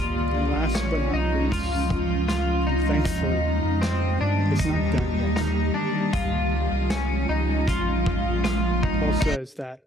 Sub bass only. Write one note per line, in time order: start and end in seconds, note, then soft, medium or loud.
0.00 0.53 C#2 medium
0.56 1.10 A#1 medium
1.13 1.50 C2 medium
1.52 3.07 C#2 loud
3.06 3.60 D#2 loud
3.63 4.18 F2 medium
4.21 4.61 G2 medium
4.60 5.71 D#2 medium
6.13 6.68 C#2 loud
6.71 7.26 C2 medium
7.29 7.69 C#2 loud
7.68 9.17 A#1 loud
9.22 9.37 D#1 loud